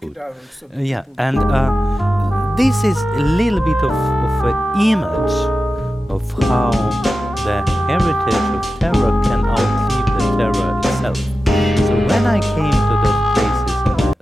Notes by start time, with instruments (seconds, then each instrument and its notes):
1.34 upright bass F1, grand piano G#3 A#3 D#4 G5, muted trumpet G4
1.67 muted trumpet G#4
1.99 upright bass G1, muted trumpet F4
2.31 muted trumpet G4
2.62 upright bass G#1, muted trumpet G#4
2.95 muted trumpet A#4
3.25 upright bass A#1
3.53 upright bass B1, muted trumpet B4
3.58 muted trumpet C5
3.87 upright bass C2, grand piano A#3 D#4 G4 D5, muted trumpet A4
4.40 muted trumpet G4
4.51 upright bass D2
4.85 muted trumpet D#4
5.13 upright bass B1, grand piano A3 C#4 D#4 G4
5.24 grand piano G#4
5.78 upright bass B1
6.10 upright bass A1
6.38 upright bass A#1, grand piano G#3 C4 C#4 F4, muted trumpet G4, kick, closed hi-hat
6.72 muted trumpet G#4, kick, closed hi-hat
6.91 closed hi-hat
7.03 upright bass C#2, muted trumpet F4, snare, closed hi-hat
7.33 muted trumpet G4, closed hi-hat
7.66 upright bass F2, kick, closed hi-hat
8.00 kick, closed hi-hat
8.30 upright bass C#2, snare, closed hi-hat
8.62 upright bass E1, closed hi-hat
8.81 kick
8.89 grand piano G#3, muted trumpet G#4 A#4
8.94 upright bass F1, grand piano C4 D#4 G5, kick, closed hi-hat
9.24 kick, closed hi-hat
9.43 muted trumpet A#4
9.56 upright bass G#1, muted trumpet G#4, snare, closed hi-hat
9.88 muted trumpet G4, closed hi-hat
10.07 kick
10.19 upright bass A#1, grand piano G#3 C4 D4 G4, muted trumpet F4, closed hi-hat
10.53 closed hi-hat
10.82 upright bass C2, snare, closed hi-hat
11.14 closed hi-hat
11.46 upright bass F1, grand piano G#3 A#3 D#4 G4, kick, crash
11.76 grand piano G#3 A#3 D#4 G4, kick, closed hi-hat
12.09 upright bass G1, muted trumpet D#4, snare, closed hi-hat
12.42 closed hi-hat
12.61 muted trumpet G#4
12.72 upright bass G#1, kick, closed hi-hat
13.05 kick, closed hi-hat
13.35 upright bass B1, snare, closed hi-hat
13.67 muted trumpet G4, closed hi-hat
13.86 kick
13.94 grand piano A#3, muted trumpet E4
13.98 upright bass C2, grand piano D4 D#4 G4, muted trumpet F4, kick, closed hi-hat